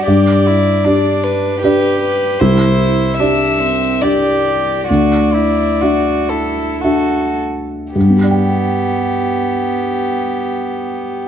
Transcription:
0.03 G4 D5
0.08 G2
0.47 E4
0.85 D4 G4 D5
1.23 B4
1.62 D4 G4 B4 D5
2.02 B4
2.39 C2 E4 C5
3.18 D4 G4 D5 E5
3.61 C4
4.02 D4 G4 D5
4.88 D2 F#4 D5
5.34 E4
5.81 D4 F#4 E5
6.29 E4 A4
6.81 D4 F#4 A4 E5
7.94 G2 B3 G4
8.02 G3
8.09 B3
8.17 G4
8.23 D5
8.30 G5

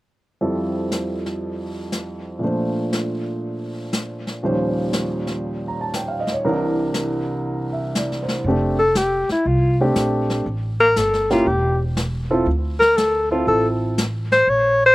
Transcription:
0.41 F2 F3 G3 E4 A4, brush sweep
0.91 snare, hi-hat pedal
1.26 snare
1.42 brush sweep
1.92 snare, hi-hat pedal
2.39 A#2 F3 A3, brush sweep
2.43 D4 C5
2.92 snare, hi-hat pedal
3.42 brush sweep
3.93 snare, hi-hat pedal
4.27 snare
4.43 D#2 A#2 F3 G3 C#4 C5, brush sweep
4.93 snare, hi-hat pedal
5.27 snare
5.44 brush sweep
5.68 A#5
5.81 A5
5.93 G5, snare, hi-hat pedal
6.08 F5
6.20 D#5
6.27 snare
6.32 C#5
6.44 C2 C3 E3 D4 A#4, brush sweep
6.94 snare, hi-hat pedal
7.45 brush sweep
7.72 E5
7.95 D5, snare, hi-hat pedal
8.12 snare
8.23 C5
8.28 snare
8.44 F1 A3 C4 D4, brush sweep
8.48 G4
8.79 A4
8.95 G4, snare, hi-hat pedal
9.29 E4, muted upright bass stroke, snare
9.45 C2 F4, brush sweep
9.81 A3 C4 D4 G4
9.95 A#1, snare, hi-hat pedal
10.30 snare
10.46 A1, brush sweep
10.80 A#4
10.96 G1 A4, snare, hi-hat pedal
11.14 snare
11.30 A#3 C#4 E4 F4 G4, snare
11.46 E1 G4, brush sweep
11.97 snare, hi-hat pedal
12.31 C4 E4 F4 A4
12.46 D2, brush sweep
12.80 A#4, snare
12.97 A4, snare, hi-hat pedal
13.31 C4 E4 F4 A4
13.47 A1 A4, brush sweep
13.98 snare, hi-hat pedal
14.32 C5, snare
14.47 A#1 C#5, brush sweep
14.86 C5

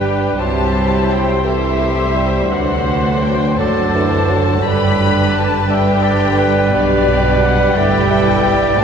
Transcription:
Already playing: G1 G2 G3 D4 G4 B4 G5
0.39 C2 F#3 G3 E4 G4 C5 A5
1.10 G5
1.44 E3 G3 E4 G4 A4 C5 E5
1.79 A3 G4
2.15 G3 C5
2.50 D2 D3 F#3 D4 F#4 B4 C5 F#5
3.21 G5
3.57 F#1 F#2 D3 F#3 D4 F#4 A4 C5 D5 A5
3.95 E3
4.30 F#3
4.63 G1 G2 D3 G3 D4 G4 B4 B5
5.34 A5
5.69 D3 G3 D4 G4 B4 E5 G5
6.03 D5
6.38 B4
6.73 B1 B2 G3 D4 G4 B4 D5
7.41 F#5
7.76 G1 G2 A3 E4 G4 B4 D5 G5
8.10 G3 A4
8.44 G3 G4
8.79 A3 D4

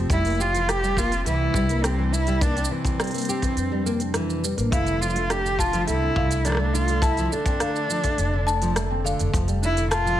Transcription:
Already playing: G4 A4
0.10 F1 C3 G3 E4, kick, open hi-hat, shaker
0.25 A#3, open hi-hat, shaker
0.27 open hi-hat
0.30 open hi-hat
0.32 open hi-hat
0.36 G3 G4, open hi-hat
0.40 F4, shaker
0.54 E3, open hi-hat, shaker
0.69 G4, cross-stick, open hi-hat, shaker
0.80 G3 D4
0.84 shaker
0.97 A#3 F4, kick, shaker
1.12 C4, open hi-hat, shaker
1.25 C2 E3 E4, open hi-hat, shaker
1.54 C2 G3, kick, shaker
1.69 A#3, open hi-hat, shaker
1.84 C4 G4, cross-stick, open hi-hat, shaker
1.98 E3
2.13 E4, shaker
2.27 G3, open hi-hat, shaker
2.41 A#3 D4, kick, open hi-hat, shaker
2.56 C4, open hi-hat, shaker
2.65 shaker
2.71 E3 C4
2.85 kick, open hi-hat, shaker
3.00 G3, cross-stick, open hi-hat, shaker
3.04 open hi-hat
3.07 open hi-hat
3.11 A#3, open hi-hat
3.14 open hi-hat, shaker
3.18 open hi-hat, shaker
3.20 open hi-hat, shaker
3.22 open hi-hat, shaker
3.25 shaker
3.27 G4, shaker
3.29 shaker
3.42 E3, kick, open hi-hat, shaker
3.56 F2, open hi-hat, shaker
3.72 G3
3.86 A#3, shaker
4.00 C4, open hi-hat, shaker
4.14 E3, cross-stick, open hi-hat, shaker
4.30 shaker
4.44 G3, shaker
4.58 A1 A#3, open hi-hat, shaker
4.72 F1 D3 E4 F5, kick, open hi-hat, shaker
4.86 open hi-hat, shaker
5.01 F3 F4, shaker
5.10 A3, shaker
5.16 A3, open hi-hat
5.30 D4 G4, cross-stick, open hi-hat, shaker
5.44 D3, shaker
5.59 F4 A4 A5, kick, shaker
5.73 F3, open hi-hat, shaker
5.87 C2 A3 E4, open hi-hat, shaker
6.02 C4
6.16 C2 D3 F5, kick
6.31 open hi-hat, shaker
6.45 F3 D4, cross-stick, open hi-hat, shaker
6.47 cross-stick
6.50 cross-stick
6.52 cross-stick
6.55 cross-stick
6.57 A3, cross-stick
6.74 D4 F4, shaker
6.88 D3, open hi-hat, shaker
7.02 E4 A5, kick, open hi-hat, shaker
7.17 F3, open hi-hat, shaker
7.32 A3 D4, shaker
7.46 C4, kick, open hi-hat, shaker
7.60 D3 F5, cross-stick, open hi-hat, shaker
7.76 shaker
7.90 F3, shaker
8.04 A3, kick, open hi-hat, shaker
8.18 F1 D4, open hi-hat, shaker
8.33 D3
8.47 A5, shaker
8.62 F3, open hi-hat, shaker
8.76 A3, cross-stick, open hi-hat, shaker
8.91 C4
9.04 D3 F5, shaker
9.19 F1, open hi-hat, shaker
9.34 F1 A#2 F3, kick, open hi-hat, shaker
9.48 G3 C4, open hi-hat, shaker
9.55 D4
9.62 F3 D4 E4, shaker
9.77 D3, open hi-hat, shaker
9.91 F4 A5, cross-stick, open hi-hat, shaker
10.06 F3, shaker

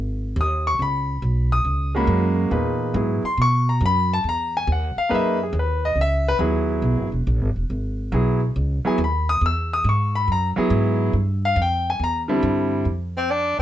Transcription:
Already playing: G#1
0.36 D#2
0.41 D#6
0.67 C#6
0.79 C#2 B5
1.22 B1
1.52 D#6
1.65 C#2
1.95 G#3 A#3 C#4 F#4 B5
2.07 F#2
2.51 E2 A#2 D#4 G#4 B4
2.94 G#2 F#3 B3 E4 G#4
3.23 C6, muted upright bass stroke
3.37 B2
3.42 C#6
3.69 A#5
3.81 F#2
3.86 B5
4.14 A5
4.24 E2
4.29 A#5
4.57 G#5
4.67 D#2
4.72 F#5
4.96 F5, muted upright bass stroke
5.09 F#2 A#3 D#4 G#4 B4
5.15 E5
5.43 G#4
5.53 D#2
5.59 B4
5.85 D#5
5.95 C#2
6.01 E5
6.28 B4
6.39 D#2 F#3 B3 E4 G#4
6.82 B1
6.97 G#1
7.12 E1
7.27 A#1
7.41 G#1
7.56 E1
7.70 G#1
8.12 B1 F#3 B3 E4 G#4
8.56 C#2
8.85 F#3 B3 E4 G#4 G#5, muted upright bass stroke
8.98 D#2
9.04 B5
9.29 D#6
9.41 E2
9.46 E6
9.73 D#6
9.84 G#2
9.89 C#6
10.15 B5
10.28 F#2
10.32 A#5
10.56 F#3 B3 E4 G#4, muted upright bass stroke
10.70 G#2
11.13 G2
11.45 F5
11.56 F2
11.62 G5
11.90 G#5
11.99 E2
12.04 A#5
12.28 D3 G3 C4 E4
12.43 G2
12.85 F2
13.17 C4
13.31 D4
13.58 D#2

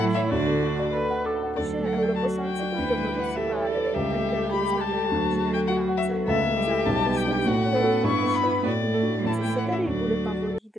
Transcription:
Already playing: A2 A3 E4
0.00 F#3 E4
0.14 E3 C#5 E5
0.29 D2 D3 F#4 D5
0.48 A3
0.63 F#4
0.79 D5
0.93 A4 B4
1.10 F#5
1.25 A4 D6
1.43 F#5
1.56 D2 F#3 A4 D5
1.78 A3
1.85 F#5
1.98 D5
2.02 G5
2.15 F#4 A4 A5
2.38 F#5
2.45 G5
2.59 D5
2.77 D2 E3 B4
2.97 G3
3.18 B4 F#5
3.35 G4 A4 E5
3.52 C#5
3.57 E5
3.65 D5
3.76 B4
3.94 C#2 G3 G4 E5
4.15 A3
4.34 A4
4.51 G4 B5
4.73 G5
4.80 A5
4.92 A4
5.11 D2 F#3 F#4
5.31 A3
5.50 A4 G5
5.67 F#4 F#5
5.89 F#5
5.97 E5
6.08 A4
6.27 C#2 A3 A4 E5
6.47 A3
6.57 G3 G4
6.67 E4 A4
6.85 B1 G3 A5
7.06 B3
7.17 G5
7.26 D4 G4
7.45 A2 A3 F#4 F#5
7.65 C#4
7.74 B3 A4
7.83 F#4 A4
8.03 G2 E4 C#6
8.23 B3
8.35 B5
8.42 E4 B4
8.63 A2 B3 F#4 D5
8.84 A3
8.93 A3 A4
9.03 D4 F#4
9.24 A2 E3 E4 A5
9.41 A3 G5
9.58 F#5
9.65 C#4 E4
9.72 E5
9.86 D2 F#3 F#4 D5
10.07 A3
10.29 F#4
10.49 A4

